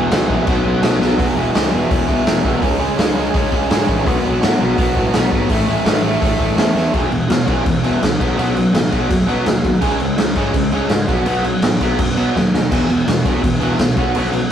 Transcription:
Already playing: E3 B3
0.11 C#2 E2 B2 E3, snare, crash
0.28 A#1 E2 B2 E3, kick
0.46 B1 B2 F#3 B3, kick, crash
0.65 B1
0.82 B1 B2 F#3 B3, snare, crash
1.00 B1 B2 F#3 B3, snare
1.18 E1 E2 B2 E3, kick, open hi-hat
1.36 E1 E2 B2 E3
1.53 C#2 E2 B2 E3, snare, open hi-hat
1.71 E1 E2 B2 E3
1.89 E1 E2 B2 E3, kick, open hi-hat
2.08 C#2 E2 B2 E3, kick
2.25 E1 E2 B2 E3, snare, open hi-hat
2.44 C2 E2 B2 E3, kick
2.61 C#2 C#3 G#3 C#4, kick, open hi-hat
2.79 C#3 G#3 C#4
2.97 C#2 C#3 G#3 C#4, snare, open hi-hat
3.15 C#2 C#3 G#3 C#4
3.33 C#2 C#3 G#3 C#4, kick, open hi-hat
3.51 C#2 C#3 G#3 C#4, kick
3.69 G#2 C#3 G#3 C#4, snare, open hi-hat
3.87 A1 C#3 G#3 C#4, kick
4.06 B1 B2 F#3 B3, kick, open hi-hat
4.24 B1 B2 F#3 B3
4.42 A2 B2 F#3 B3, snare, open hi-hat
4.60 B1 B2 F#3 B3
4.78 B1 B2 F#3 B3, kick, open hi-hat
4.96 A2 B2 F#3 B3, kick
5.13 B1 B2 F#3 B3, snare, open hi-hat
5.31 G#1 B2 F#3 B3, kick
5.49 A1 A2 E3 A3, kick, open hi-hat
5.68 A2 E3 A3
5.84 A1 A2 E3 A3, snare, open hi-hat
6.03 A1 A2 E3 A3
6.20 A1 A2 E3 A3, kick, open hi-hat
6.39 A1 A2 E3 A3, kick
6.57 E2 A2 E3 A3, snare, open hi-hat
6.74 E2 A2 E3 A3, snare
6.92 E1 E2 B2 E3, kick, crash
7.11 E1 E2 B2, crash
7.28 E1 E2 B2, snare, crash
7.45 B1 E2 B2 E3, kick, crash
7.65 E1 E2 B2, kick, crash
7.83 E1 E2 B2 E3, crash
8.01 C#2 E2 B2, snare, crash
8.19 B1 B2 F#3 B3, kick, crash
8.37 B1 B2 F#3 B3, crash
8.56 B2 F#3, crash
8.74 A1 B2 F#3, snare, crash
8.91 B1 B2 F#3 B3, kick, crash
9.09 F#1 B2 F#3, kick, crash
9.27 B2 F#3 B3, crash
9.45 D#2 B2 F#3, snare, crash
9.64 B2 F#3, kick, crash
9.81 C#2 C#3 G#3 C#4, kick, crash
9.99 C#2 C#3 G#3, crash
10.17 C#2 C#3 G#3, snare, crash
10.36 G#2 C#3 G#3 C#4, kick, crash
10.54 C#2 C#3 G#3, kick, crash
10.72 C#2 C#3 G#3 C#4, crash
10.89 G#2 C#3 G#3, snare, crash
11.08 B1 B2 F#3 B3, kick, crash
11.26 B1 B2 F#3 B3, crash
11.44 B2 F#3, crash
11.62 A1 B2 F#3, snare, crash
11.80 B1 B2 F#3 B3, kick, crash
11.98 F#1 B2 F#3, kick, crash
12.16 B2 F#3 B3, crash
12.35 D#2 B2 F#3, snare
12.53 B2 F#3, snare
12.70 E1 E2 B2 E3, kick, crash
12.89 E1 E2 B2, crash
13.06 E1 E2 B2, snare, crash
13.25 B1 E2 B2 E3, kick, crash
13.43 E1 E2 B2, kick, crash
13.60 E1 E2 B2 E3, crash
13.79 C#2 E2 B2, snare, crash
13.96 B1 B2 F#3 B3, kick, crash
14.15 B1 B2 F#3 B3, crash
14.33 B2 F#3, crash

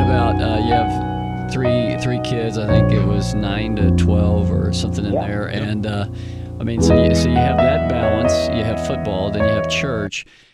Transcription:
Already playing: B1 F#2 F#5 G#5
0.71 F#5
1.65 D#5
2.69 A#1 C#5
3.79 F2
6.77 E2 G#3
6.83 B3 E4
6.88 G#4 D#5
7.36 F#5
7.58 E5
8.03 C#5
8.25 D#5
9.40 C#5

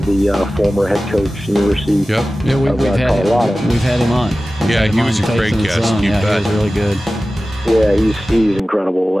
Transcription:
0.03 C2, kick, open hi-hat
0.18 C2, open hi-hat
0.34 C2, snare, open hi-hat
0.49 D2, open hi-hat
0.57 kick
0.64 E1, kick, open hi-hat
0.79 E1, open hi-hat
0.95 E1, snare, open hi-hat
1.10 E1, open hi-hat
1.18 kick
1.25 A1, kick, open hi-hat
1.41 A1, open hi-hat
1.55 C#2, snare, open hi-hat
1.72 D2, kick, open hi-hat
1.86 D2, open hi-hat
2.02 G2, open hi-hat
2.17 D2, snare, open hi-hat
2.32 D2, open hi-hat
2.40 kick
2.48 C2, kick, snare
2.63 C2
2.78 C2, snare
2.94 C2
3.09 A1, kick, snare
3.24 A1, snare
3.39 A1, snare
3.55 A1, snare
3.70 D2, kick, crash
3.86 crash
4.00 D2, snare, crash
4.16 kick, crash
4.31 D2, kick, crash
4.46 D2, crash
4.61 E2, snare, crash
4.77 F1, kick, crash
4.92 F1, crash
5.08 crash
5.23 F1, snare, crash
5.38 kick, crash
5.54 F1, kick, crash
5.68 F1, crash
5.83 F1, snare, crash
5.99 C2, kick, crash
6.14 E1, kick, crash
6.30 crash
6.45 E1, snare, crash
6.61 kick, crash
6.76 E1, kick, crash
6.91 E1, crash
7.06 E1, snare, crash
7.22 B1, kick, crash
7.37 C2, kick, crash
7.52 crash
7.68 C2, snare, crash
7.83 kick, crash
7.98 C2, kick, crash
8.13 F#1, crash
8.29 kick, crash

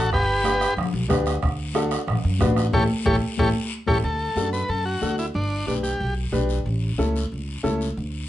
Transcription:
Already playing: A1 F#4 A4
0.12 G1 G4 B4, bombo low, bombo rim, high conga, long guiro
0.44 D4 G4 B4, bombo rim, high conga, short guiro
0.61 bombo rim, short guiro
0.77 D2, bombo rim, high conga, low conga, long guiro
0.93 B1
1.08 D2 D4 G4 B4, bombo low, bombo rim, high conga, short guiro
1.26 bombo rim, short guiro
1.42 D2, bombo low, bombo rim, long guiro
1.74 D4 F#4 A4, bombo rim, high conga, short guiro
1.91 bombo rim, short guiro
2.07 A1, bombo rim, high conga, low conga, long guiro
2.24 F#2
2.39 A1 D4 F#4 B4, bombo low, bombo rim, high conga, short guiro
2.56 bombo rim, short guiro
2.72 A1 E4 G4 A4 C#5, bombo low, high conga, long guiro
3.05 A1 E4 G4 A4 C#5, bombo low, high conga, long guiro
3.38 A1 E4 G4 A4 C#5, bombo low, high conga, long guiro
3.87 A1 E4 G4 A4 C#5, bombo low, high conga, long guiro
4.03 D2 A4, high conga, long guiro
4.35 F#2 D4 F#4 A4, high conga, short guiro
4.53 B4, short guiro
4.68 F#2 A4, high conga, long guiro
4.85 F#4
5.01 D2 D4 F#4 A4, high conga, short guiro
5.18 E4, short guiro
5.34 G1 D4, high conga, long guiro
5.67 B1 D4 G4 B4, high conga, short guiro
5.83 G4, short guiro
6.00 B1, high conga, long guiro
6.32 B1 D4 G4 B4, high conga, short guiro
6.49 short guiro
6.66 A1, high conga, long guiro
6.98 C#2 C#4 E4 A4, high conga, short guiro
7.16 short guiro
7.32 C#2, long guiro
7.63 C#2 C#4 E4 A4, high conga, short guiro
7.81 short guiro
7.97 D2, high conga, long guiro

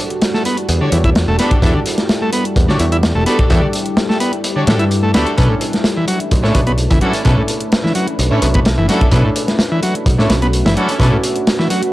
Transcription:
Already playing: G3 D4 E4 F#4 A4
0.10 closed hi-hat
0.22 snare, closed hi-hat
0.34 A3, snare
0.45 B3, closed hi-hat
0.57 closed hi-hat
0.69 E2, closed hi-hat
0.81 D3 D4 F#4 G4 C#5
0.92 E2 E3, closed hi-hat
1.04 E4, kick, closed hi-hat
1.15 snare, closed hi-hat
1.28 E1 A3
1.39 B3 D4 F#4 G4 A4, snare, closed hi-hat
1.51 kick, closed hi-hat
1.62 E2 E3 D4 F#4 G4 A4, kick, closed hi-hat
1.75 D3
1.86 closed hi-hat
1.98 snare, closed hi-hat
2.09 snare, closed hi-hat
2.22 A3
2.33 B3, closed hi-hat
2.45 closed hi-hat
2.56 E2, kick, closed hi-hat
2.68 D3 D4 F#4 G4 C#5, snare
2.79 E2 E3, closed hi-hat
2.92 E4, closed hi-hat
3.03 snare, closed hi-hat
3.15 E1 A3
3.26 B3 D4 F#4 G4 A4, closed hi-hat
3.39 kick, closed hi-hat
3.50 E2 E3 D4 F#4 G4 A4, kick, closed hi-hat
3.62 D3
3.73 closed hi-hat
3.75 closed hi-hat
3.86 closed hi-hat
3.97 snare, closed hi-hat
4.09 A3, snare
4.20 B3, closed hi-hat
4.33 closed hi-hat
4.44 closed hi-hat
4.56 D3 D4 F#4 G4 C#5
4.67 A2 E3 D4 F#4 G4 A4, snare, closed hi-hat
4.79 G2 E4, closed hi-hat
4.91 closed hi-hat
5.03 A3
5.14 D2 B3 D4 F#4 G4 A4, snare, closed hi-hat
5.27 closed hi-hat
5.37 B1 B2 A3 C#4 D4 E4 A4 B4, kick, closed hi-hat
5.50 A2
5.61 closed hi-hat
5.73 snare, closed hi-hat
5.84 snare, closed hi-hat
5.97 E3
6.08 F#3, closed hi-hat
6.20 closed hi-hat
6.31 B1, kick, closed hi-hat
6.43 A2 C#4 D4 E4 C#5, snare
6.55 B1 B2, kick, closed hi-hat
6.67 B3, closed hi-hat
6.78 closed hi-hat
6.90 F#1 E3, kick, closed hi-hat
7.01 F#3 C#4 D4 E4 A4, closed hi-hat
7.13 closed hi-hat
7.25 B1 B2 C#4 D4 E4 A4, kick, closed hi-hat
7.37 A2
7.48 closed hi-hat
7.60 closed hi-hat
7.72 snare, closed hi-hat
7.84 E3, snare
7.95 F#3, closed hi-hat
8.08 closed hi-hat
8.19 B1, closed hi-hat
8.31 A2 C#4 D4 E4 C#5
8.42 B1 B2, closed hi-hat
8.54 B3, kick, closed hi-hat
8.65 snare, closed hi-hat
8.78 F#1 E3
8.89 F#3 C#4 D4 E4 A4, snare, closed hi-hat
9.01 kick, closed hi-hat
9.11 B1 B2 C#4 D4 E4 F#4 A4, kick, closed hi-hat
9.25 A2
9.36 closed hi-hat
9.48 snare, closed hi-hat
9.59 snare, closed hi-hat
9.72 E3
9.83 F#3, closed hi-hat
9.95 closed hi-hat
10.06 B1, kick, closed hi-hat
10.18 A2 C#4 D4 E4 C#5, snare
10.30 B1 B2, snare, closed hi-hat
10.42 B3, closed hi-hat
10.53 closed hi-hat
10.66 F#1 E3, snare, closed hi-hat
10.77 F#3 C#4 D4 E4 A4, closed hi-hat
10.89 closed hi-hat
11.00 B1 B2 C#4 D4 E4 A4, kick, closed hi-hat
11.12 A2
11.24 closed hi-hat
11.36 closed hi-hat
11.47 snare, closed hi-hat
11.59 E3, snare
11.70 F#3, closed hi-hat
11.83 closed hi-hat

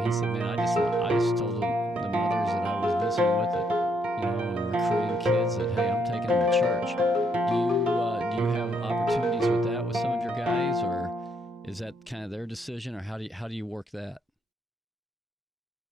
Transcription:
Already playing: F3 C4 F4 A#4
0.05 A#2
0.23 G5
0.40 D#5
0.58 F3
0.76 G#4 A#4
0.93 A#4
1.10 A#2 F4 A#4
1.62 A#3
1.96 D#5
2.13 F3
2.31 D5
2.47 A#4
2.65 C4
2.83 F4 G#4
3.01 A#4
3.17 F3 F4 C5
3.53 A#4
3.70 F4 G#4
4.04 A#4
4.22 A#2
4.39 G5
4.56 D#5
4.73 F3
4.91 G#4 A#4
5.09 A#4
5.25 A#2 A#4 C5
5.60 A#4
5.77 A#3 A#4
6.13 D#5
6.28 F3 C5
6.41 C5
6.47 D5
6.52 C5
6.63 A#4 D5
6.82 C4
6.98 F4 C5
7.15 G#4
7.34 F3
7.51 F4
7.69 G4
7.86 F4 G#4
8.21 A#4
8.38 A#2
8.55 G5
8.72 D#5
8.90 F3
9.07 G#4 A#4
9.23 A#4
9.40 A#2 F4 A#4
9.95 A#3
10.29 D#5
10.46 F3 F4
10.54 F5

